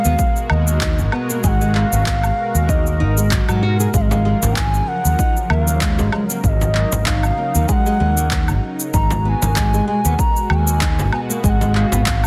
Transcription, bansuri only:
0.00 0.51 F5 loud
0.50 1.13 D#5 medium
1.43 1.49 G#5 loud
1.48 1.76 F#5 loud
1.75 2.71 F5 loud
2.69 3.63 D#5 medium
3.95 4.03 F5 loud
4.02 4.12 D#5 medium
4.10 4.58 F5 loud
4.56 4.89 G#5 loud
4.88 5.52 F#5 loud
5.50 5.62 E5 medium
5.62 6.13 F5 medium
6.44 6.49 F5 medium
6.48 7.08 D#5 medium
7.06 7.70 F5 loud
7.68 7.73 G#5 loud
7.72 8.62 F#5 loud
8.94 9.25 A#5 loud
9.25 9.87 G#5 loud
9.25 9.30 A#5 loud
9.88 10.21 G#5 loud
10.19 10.52 A#5 loud
10.50 11.13 G#5 loud
11.13 11.20 G#5 medium
11.45 11.50 G#5 medium
11.49 11.77 F#5 loud
11.75 12.26 F5 loud

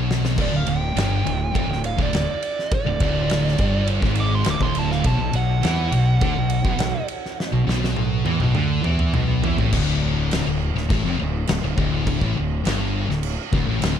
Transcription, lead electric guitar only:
0.41 0.56 D5 loud
0.56 0.69 F5 medium
0.69 1.81 G5 loud
1.86 1.99 F5 medium
2.03 2.29 D5 medium
2.31 2.72 D5 medium
2.74 3.86 D5 loud
4.20 4.35 D6 loud
4.35 4.47 C6 loud
4.50 4.62 D6 medium
4.63 4.79 C6 loud
4.79 4.91 A5 medium
4.92 5.05 F5 loud
5.06 5.34 A5 loud
5.36 7.06 F#5 loud

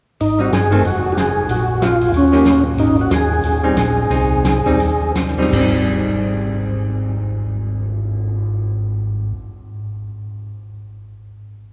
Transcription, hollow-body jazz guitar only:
0.39 0.50 G3 soft
0.39 0.51 C4 soft
0.39 0.51 D#4 medium
0.71 0.82 D#3 medium
0.71 0.83 A3 medium
0.71 0.83 C4 medium
2.32 2.44 D#3 soft
2.32 2.44 A#3 medium
2.32 2.44 C#4 medium
2.32 2.44 G4 medium
3.63 3.75 G3 medium
3.63 3.75 C4 medium
3.63 3.75 D#4 medium
4.10 4.61 C4 soft
4.10 4.62 D#4 medium
4.66 4.78 G3 medium
4.66 4.78 C4 medium
4.66 4.78 D#4 medium
5.38 5.47 G3 medium
5.38 5.54 C4 medium
5.38 5.60 D#4 medium
5.49 9.78 G3 medium
5.55 9.84 C4 medium
5.61 9.90 D#4 medium

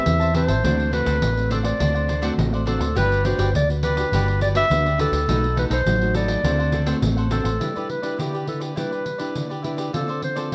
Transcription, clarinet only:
0.00 0.33 E5 loud
0.36 0.90 C5 medium
0.94 1.47 B4 medium
1.52 1.58 A4 medium
1.65 2.36 D5 medium
2.67 2.94 A4 medium
2.97 3.27 B4 loud
3.25 3.54 C5 medium
3.56 3.69 D5 medium
3.84 4.37 B4 medium
4.42 4.49 D5 loud
4.57 4.97 E5 loud
5.01 5.54 A4 medium
5.59 5.65 B4 medium
5.73 6.13 C5 loud
6.16 6.99 D5 medium
7.32 7.92 A4 medium
7.90 8.19 B4 medium
8.19 8.46 G4 medium
8.48 8.61 A4 medium
8.78 9.61 B4 medium
9.95 10.22 A4 medium
10.24 10.37 C5 medium

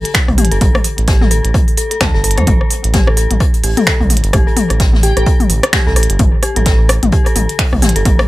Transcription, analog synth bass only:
0.28 0.40 C2 loud
0.38 0.49 A1 loud
0.52 0.59 G1 loud
0.61 0.72 A1 medium
0.98 1.41 A1 medium
1.45 1.53 A1 medium
2.01 2.12 D2 medium
2.14 2.39 G1 medium
2.38 2.46 E2 medium
2.47 2.59 A1 loud
2.84 3.27 A1 medium
3.31 3.39 A1 medium
3.64 3.75 A1 medium
4.01 4.12 C2 loud
4.10 4.21 A1 loud
4.24 4.32 G1 loud
4.33 4.45 A1 loud
4.70 5.13 A1 medium
5.17 5.25 A1 medium
5.50 5.61 A1 medium
5.87 5.98 C2 loud
5.96 6.07 A1 loud
6.10 6.18 G1 loud
6.20 6.31 A1 medium
6.56 6.99 A1 medium
7.03 7.11 A1 medium
7.36 7.47 A1 medium
7.73 7.84 C2 loud
7.82 7.93 A1 loud
7.96 8.04 G1 loud
8.06 8.17 A1 loud

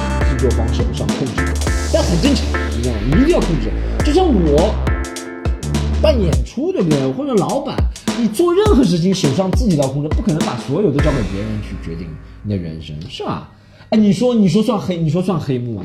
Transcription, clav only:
0.21 1.35 C4 medium
0.21 1.35 E4 medium
0.21 1.35 F4 medium
0.21 1.35 A4 medium
1.38 1.51 C4 medium
1.38 1.51 E4 medium
1.38 1.51 F4 medium
1.38 1.51 A4 medium
1.67 1.87 C4 medium
1.67 1.87 E4 medium
1.67 1.87 F4 medium
1.67 1.87 A4 loud
2.54 2.68 C4 medium
2.54 2.68 E4 medium
2.54 2.68 F4 medium
2.54 2.68 A4 loud
3.13 3.26 C4 loud
3.13 3.26 E4 medium
3.13 3.26 F4 medium
3.13 3.26 A4 loud
4.00 4.13 C4 medium
4.00 4.13 E4 medium
4.00 4.13 F4 medium
4.00 4.13 A4 medium
4.87 6.30 C4 medium
4.87 6.30 E4 medium
4.87 6.30 F4 medium
4.87 6.30 A4 medium
10.99 11.21 C4 medium
10.99 11.21 E4 medium
10.99 11.22 F4 medium
10.99 11.21 A4 medium

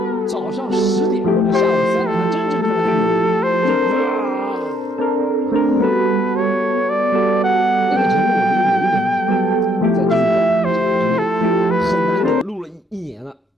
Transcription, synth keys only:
0.00 0.69 G3 medium
0.00 0.70 B3 medium
0.00 0.72 F#4 medium
0.00 0.73 A4 medium
0.69 1.21 G3 medium
0.69 1.21 B3 medium
0.69 1.22 F#4 medium
0.69 1.23 A4 medium
1.24 1.47 F3 medium
1.24 1.49 A3 medium
1.24 1.49 E4 medium
1.24 1.50 G4 loud
1.48 2.81 F3 medium
1.48 2.82 A3 medium
1.53 2.83 E4 medium
1.53 2.84 G4 loud
2.85 2.94 F3 medium
2.85 2.95 A3 medium
2.85 2.95 E4 medium
2.85 2.96 G4 loud
3.63 4.96 C4 medium
3.63 4.95 A4 medium
3.67 4.97 D4 medium
3.67 4.99 A#4 medium
4.98 5.50 C4 medium
4.98 5.50 D4 medium
4.98 5.50 A4 medium
4.98 5.51 A#4 medium
5.52 5.76 A3 medium
5.52 5.77 C4 medium
5.52 5.77 D4 medium
5.52 5.78 A#4 loud
5.77 7.09 G3 medium
5.77 7.10 B3 medium
5.82 7.12 F#4 medium
5.82 7.13 A4 medium
7.12 7.22 G3 medium
7.12 7.23 B3 medium
7.12 7.23 F#4 medium
7.12 7.24 A4 medium
7.92 9.24 G3 medium
7.92 9.25 B3 medium
7.96 9.26 F#3 medium
7.96 9.27 A4 medium
9.28 9.80 F#3 medium
9.28 9.79 G3 medium
9.28 9.79 B3 medium
9.28 9.81 A4 medium
9.81 10.05 F3 medium
9.81 10.06 A3 medium
9.81 10.06 E4 medium
9.81 10.07 G4 loud
10.07 11.39 F3 medium
10.07 11.39 A3 medium
10.11 11.41 E4 medium
10.11 11.42 G4 medium
11.41 11.51 F3 medium
11.41 11.51 A3 medium
11.41 11.52 E4 medium
11.41 11.53 G4 medium
12.20 12.41 C4 medium
12.20 12.41 A4 medium
12.25 12.41 D4 medium
12.25 12.41 A#4 medium

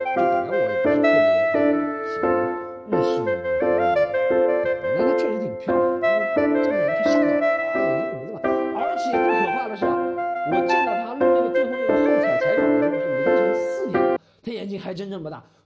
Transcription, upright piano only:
0.16 0.40 C4 medium
0.16 0.40 F4 medium
0.16 0.41 G4 medium
0.85 1.09 D4 medium
0.85 1.09 E4 medium
0.85 1.09 A4 medium
1.54 1.78 D4 medium
1.54 1.79 E4 medium
1.54 1.79 A4 medium
2.23 2.47 C4 medium
2.23 2.47 F4 medium
2.23 2.47 A4 medium
2.92 3.16 C4 medium
2.92 3.16 F4 medium
2.92 3.17 A4 medium
3.62 3.86 C4 medium
3.62 3.86 F4 medium
3.62 3.86 A4 medium
4.30 4.54 C4 medium
4.30 4.54 F4 medium
4.30 4.55 A4 medium
4.99 5.23 C4 medium
4.99 5.23 F4 medium
4.99 5.24 A4 medium
5.68 5.92 C4 medium
5.68 5.92 F4 medium
5.68 5.93 C5 medium
6.36 6.61 D4 medium
6.36 6.61 E4 medium
6.36 6.61 A4 medium
7.05 7.30 D4 medium
7.05 7.30 E4 medium
7.05 7.30 C5 medium
7.74 7.99 C4 medium
7.74 7.99 E4 medium
7.74 7.99 G4 medium
8.44 8.68 C4 medium
8.44 8.68 E4 medium
8.44 8.68 G4 medium
9.13 9.37 C4 medium
9.13 9.37 F4 medium
9.13 9.37 A4 medium
9.82 10.06 C4 medium
9.82 10.06 F4 medium
9.82 10.06 C5 medium
10.51 10.75 C4 medium
10.51 10.75 F4 medium
10.51 10.75 C5 medium
11.20 11.44 C4 medium
11.20 11.44 F4 medium
11.20 11.44 C5 medium
11.89 12.13 D4 medium
11.89 12.13 E4 medium
11.89 12.13 A4 medium
12.57 12.81 D4 medium
12.57 12.82 E4 medium
12.57 12.82 A4 medium
13.26 13.50 C4 medium
13.26 13.50 F4 medium
13.26 13.50 A4 medium
13.94 14.16 C4 medium
13.94 14.16 F4 medium
13.94 14.16 G4 loud

